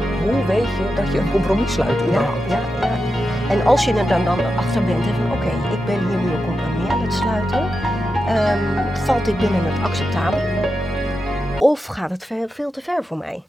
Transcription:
0.00 0.29 F#1 loud
0.00 6.85 C#3 medium
0.00 1.85 F#3 medium
0.00 1.89 F#3 medium
0.00 11.60 G#3 medium
0.00 11.60 A#3 medium
0.00 0.95 C#4 medium
0.00 0.32 F4 medium
0.00 6.85 G#4 medium
0.00 0.64 A#4 medium
0.00 0.61 C#5 medium
0.32 0.62 G#1 medium
0.32 1.26 F4 medium
0.64 1.85 F#1 loud
0.64 1.57 A#4 medium
0.95 3.44 C#4 medium
1.27 2.19 F4 medium
1.58 1.89 A#4 medium
1.89 2.79 A#1 medium
1.89 4.38 A#2 medium
1.89 6.85 F3 medium
1.89 2.51 A#4 medium
1.89 2.21 A#4 medium
2.20 3.76 F4 medium
2.20 2.49 C#5 medium
2.51 3.13 A#4 medium
2.51 2.83 F5 medium
2.82 3.12 B1 medium
2.82 3.79 F#5 loud
3.14 4.35 A#1 medium
3.14 4.08 A#4 medium
3.45 5.95 C#4 medium
3.76 4.70 F4 medium
3.76 4.09 G#5 medium
4.08 4.39 A#4 medium
4.08 4.40 F5 medium
4.39 5.29 A#1 loud
4.39 6.89 A#2 medium
4.39 5.01 A#4 medium
4.39 5.60 C#5 medium
4.70 5.33 F4 soft
5.02 5.64 A#4 medium
5.33 5.62 C#2 medium
5.33 6.27 F4 medium
5.64 6.85 A#1 medium
5.64 6.58 A#4 medium
5.96 8.45 C#4 medium
6.27 7.83 F4 medium
6.58 6.90 A#4 soft
6.89 7.79 F#1 medium
6.89 11.60 C#3 medium
6.89 11.60 F#3 medium
6.89 9.38 F#3 medium
6.89 11.60 G#4 medium
6.89 7.51 A#4 medium
6.89 7.21 A#5 medium
7.16 8.35 F6 soft
7.22 7.53 A#5 medium
7.52 8.14 A#4 medium
7.52 7.84 F#5 medium
7.73 8.40 G#6 medium
7.83 8.12 G#1 medium
7.83 9.42 F4 medium
7.83 8.16 A#5 medium
8.14 9.35 F#1 loud
8.14 9.07 A#4 medium
8.14 8.47 G#5 medium
8.37 10.75 F6 medium
8.42 10.78 G#6 soft
8.46 10.94 C#4 medium
8.46 8.78 F5 medium
8.46 10.37 A#6 soft
8.77 9.09 F#5 medium
9.08 9.39 A#4 medium
9.08 9.97 F5 medium
9.39 10.29 F#1 loud
9.39 11.60 F#3 medium
9.39 10.01 A#4 medium
9.70 9.86 D#4 medium
9.86 10.31 F4 soft
10.01 10.63 A#4 medium
10.32 10.62 G#1 medium
10.32 11.26 F4 medium
10.32 10.55 D#5 medium
10.38 11.60 A#6 medium
10.57 10.64 D#5 medium
10.64 11.60 F#1 loud
10.64 11.57 A#4 medium
10.64 11.53 C#5 medium
10.95 11.60 C#4 soft
11.26 11.60 F4 medium
11.57 11.60 A#4 medium

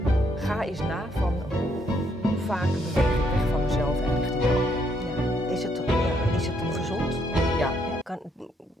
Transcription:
0.06 0.21 G1 medium
0.06 0.15 G1 medium
0.06 0.14 G2 medium
0.06 0.32 D3 medium
0.06 0.32 B3 medium
0.06 0.14 D4 medium
0.06 0.32 D4 medium
0.06 0.32 G4 medium
0.06 0.14 B4 soft
0.06 0.16 G5 medium
0.06 taiko loud
0.06 reverse cymbal medium
0.42 0.57 G1 medium
0.42 0.51 G1 soft
0.42 0.50 G2 soft
0.42 0.50 D4 soft
0.42 0.50 B4 soft
0.42 0.52 G5 soft
0.79 0.94 G1 medium
0.79 0.88 G1 medium
0.79 0.87 G2 soft
0.79 0.87 D4 soft
0.79 0.87 B4 soft
0.79 0.88 G5 medium
1.15 1.30 G1 medium
1.15 1.25 G1 soft
1.15 1.24 G2 medium
1.15 1.23 D4 soft
1.15 1.24 B4 soft
1.15 1.24 G5 soft
1.15 taiko medium
1.51 1.60 F#1 medium
1.51 1.67 F#1 medium
1.51 1.60 F#2 medium
1.51 1.78 E3 medium
1.51 1.78 A#3 medium
1.51 1.78 C#4 soft
1.51 1.60 E4 soft
1.51 1.78 F#4 soft
1.51 1.59 C#5 soft
1.51 1.61 A#5 soft
1.88 2.03 F#1 soft
1.88 1.97 F#1 soft
1.88 1.96 F#2 soft
1.88 1.97 E4 soft
1.88 1.96 C#5 soft
1.88 1.97 A#5 soft
1.88 taiko high medium
2.24 2.39 F#1 soft
2.24 2.33 F#1 soft
2.24 2.32 F#2 medium
2.24 2.32 E4 soft
2.24 2.34 C#5 soft
2.24 2.32 A#5 soft
2.24 taiko high medium
2.61 2.69 F#1 medium
2.61 2.76 F#1 medium
2.61 2.70 F#2 medium
2.61 2.70 E4 soft
2.61 2.70 C#5 soft
2.61 2.70 A#5 soft
2.61 taiko low medium
2.97 3.06 B1 medium
2.97 3.13 B1 medium
2.97 8.02 B2 medium
2.97 3.06 B2 medium
2.97 5.85 B3 medium
2.97 3.31 D4 medium
2.97 5.86 D4 medium
2.97 5.85 F#4 medium
2.97 3.32 B4 medium
2.97 5.85 F#5 medium
2.97 concert bass drum medium
2.97 taiko loud
2.97 crash medium
2.97 impact medium
3.33 3.42 B1 soft
3.33 3.49 B1 soft
3.33 3.42 B2 medium
3.33 3.42 D4 soft
3.33 3.41 F#4 soft
3.33 taiko low-mid soft
3.70 3.78 B1 medium
3.70 3.86 B1 medium
3.70 3.79 B2 medium
3.70 3.78 D4 medium
3.70 3.79 D4 medium
4.06 4.15 B1 soft
4.06 4.23 B1 medium
4.06 4.16 B2 medium
4.06 4.14 D4 soft
4.06 4.14 F#4 medium
4.41 4.51 B1 medium
4.41 4.59 B1 medium
4.41 4.52 B2 medium
4.41 4.78 D4 medium
4.41 4.76 B4 medium
4.41 taiko medium
5.16 5.25 B1 medium
5.16 5.31 B1 soft
5.16 5.25 B2 medium
5.16 5.24 D4 medium
5.16 5.25 D4 medium
5.89 6.03 E1 medium
5.89 5.97 E1 medium
5.89 5.98 E2 medium
5.89 8.02 G#3 medium
5.89 8.02 B3 medium
5.89 8.02 E4 medium
5.89 6.23 E4 medium
5.89 6.23 B4 medium
5.89 8.02 G#5 medium
5.89 taiko medium
6.26 6.40 E1 medium
6.26 6.34 E1 soft
6.26 6.35 E2 medium
6.26 6.34 E4 soft
6.26 6.34 G#4 soft
6.26 taiko low-mid medium
6.61 6.77 E1 medium
6.61 6.70 E1 medium
6.61 6.71 E2 medium
6.61 6.69 E4 medium
6.61 6.70 E4 medium
6.98 7.13 E1 medium
6.98 7.07 E1 medium
6.98 7.07 E2 medium
6.98 7.07 E4 soft
6.98 7.06 G#4 medium
7.34 7.49 E1 medium
7.34 7.44 E1 medium
7.34 7.43 E2 medium
7.34 7.68 E4 medium
7.34 7.69 B4 medium
7.34 taiko medium

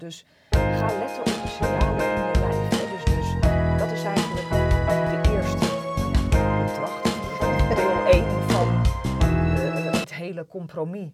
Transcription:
0.52 0.86 G#1 medium
0.52 1.22 G#3 medium
0.52 1.22 D#4 medium
0.52 1.23 F4 medium
0.52 2.31 G#4 medium
0.52 1.23 A#4 medium
0.52 1.23 C5 medium
0.52 2.31 G#5 medium
0.52 kick medium
0.52 closed hi-hat medium
0.89 closed hi-hat medium
1.08 closed hi-hat soft
1.26 snare medium
1.26 closed hi-hat medium
1.45 muted fingered electric bass stroke soft
1.45 snare soft
1.61 1.95 G1 medium
1.61 1.84 G#3 medium
1.61 1.85 D#4 medium
1.61 1.85 F4 medium
1.61 1.85 A#4 medium
1.61 1.86 C5 medium
1.61 closed hi-hat medium
1.81 kick medium
1.81 closed hi-hat soft
1.97 2.89 G#3 medium
1.97 2.90 D#4 medium
1.97 2.90 F4 medium
1.97 2.90 A#4 medium
1.97 2.91 C5 medium
1.97 closed hi-hat medium
2.17 muted fingered electric bass stroke soft
2.17 closed hi-hat soft
2.35 2.67 G#1 medium
2.35 3.41 A#4 medium
2.35 3.41 A#5 medium
2.35 kick medium
2.35 closed hi-hat medium
2.52 closed hi-hat soft
2.71 snare loud
2.71 closed hi-hat medium
3.07 3.40 F1 medium
3.07 kick medium
3.07 closed hi-hat medium
3.26 closed hi-hat medium
3.42 3.76 E1 medium
3.42 4.11 E3 medium
3.42 4.12 E4 medium
3.42 4.12 F#4 medium
3.42 4.13 G#4 medium
3.42 5.21 B4 medium
3.42 4.13 D#5 medium
3.42 5.21 B5 medium
3.42 kick loud
3.42 closed hi-hat medium
3.79 closed hi-hat medium
3.98 closed hi-hat soft
4.16 snare loud
4.16 closed hi-hat medium
4.34 muted fingered electric bass stroke soft
4.34 snare soft
4.34 closed hi-hat soft
4.50 4.84 E1 medium
4.50 4.74 E3 medium
4.50 4.74 E4 medium
4.50 4.74 F#4 medium
4.50 4.75 G#4 medium
4.50 4.75 D#5 medium
4.50 closed hi-hat medium
4.71 kick medium
4.71 closed hi-hat soft
4.87 5.79 E3 medium
4.87 5.79 E4 medium
4.87 5.80 F#4 medium
4.87 5.80 G#4 medium
4.87 5.80 D#5 medium
4.87 closed hi-hat medium
5.06 muted fingered electric bass stroke soft
5.06 closed hi-hat soft
5.24 5.57 F#1 medium
5.24 6.30 C#5 medium
5.24 6.30 C#6 medium
5.24 kick medium
5.24 closed hi-hat medium
5.42 closed hi-hat soft
5.61 snare loud
5.61 closed hi-hat medium
5.79 closed hi-hat soft
5.97 6.29 F#1 medium
5.97 closed hi-hat medium
6.15 kick medium
6.15 snare soft
6.15 closed hi-hat medium
6.32 6.65 G#1 loud
6.32 7.01 G#3 medium
6.32 7.01 D#4 medium
6.32 7.01 F4 medium
6.32 7.02 A#4 medium
6.32 9.18 C5 medium
6.32 7.02 C5 medium
6.32 9.18 C6 medium
6.32 kick loud
6.32 closed hi-hat medium
6.68 closed hi-hat medium
6.87 closed hi-hat soft
7.05 snare medium
7.05 closed hi-hat medium
7.23 muted fingered electric bass stroke soft
7.23 closed hi-hat soft
7.40 7.74 G1 medium
7.40 7.63 G#3 medium
7.40 7.64 D#4 medium
7.40 7.64 F4 medium
7.40 7.65 A#4 medium
7.40 7.65 C5 medium
7.40 closed hi-hat medium
7.59 kick medium
7.59 closed hi-hat soft
7.76 8.68 G#3 medium
7.76 8.68 D#4 medium
7.76 8.69 F4 medium
7.76 8.69 A#4 medium
7.76 8.69 C5 medium
7.76 closed hi-hat medium
7.95 muted fingered electric bass stroke soft
8.13 8.49 G#1 medium
8.13 kick medium
8.13 closed hi-hat medium
8.30 closed hi-hat soft
8.49 8.82 A#1 medium
8.49 snare loud
8.49 closed hi-hat medium
8.85 kick medium
8.85 closed hi-hat medium
9.04 9.21 C2 medium
9.04 snare soft
9.04 closed hi-hat medium
9.20 9.54 E1 medium
9.20 9.90 D#3 medium
9.20 9.90 E3 medium
9.20 9.90 F#4 medium
9.20 9.91 G#4 medium
9.20 10.04 E5 medium
9.20 9.91 E5 medium
9.20 10.04 E6 medium
9.20 kick loud
9.20 closed hi-hat medium
9.57 closed hi-hat medium
9.76 closed hi-hat soft
9.93 snare medium
9.93 closed hi-hat medium

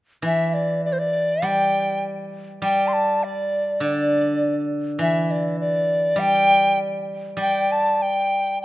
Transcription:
0.22 2.04 E3 soft
0.22 0.49 E5 medium
0.49 0.55 E5 soft
0.54 0.84 D5 medium
0.85 0.94 D5 medium
0.93 1.00 C5 medium
0.99 1.47 D5 medium
1.42 2.61 G3 soft
1.42 2.05 G5 medium
2.62 4.41 G3 medium
2.62 2.89 G5 medium
2.88 2.95 C6 medium
2.94 3.25 A5 medium
3.24 3.83 D5 medium
3.80 5.58 D3 soft
3.80 4.67 D5 medium
4.99 6.77 E3 medium
4.99 5.24 E5 medium
5.24 5.32 E5 soft
5.31 5.59 D5 medium
5.60 6.21 D5 medium
6.16 7.36 G3 soft
6.16 6.79 G5 loud
7.37 8.65 G3 medium
7.41 7.73 G5 medium
7.72 8.03 A5 medium
8.02 8.61 G5 medium
8.62 8.65 G5 medium

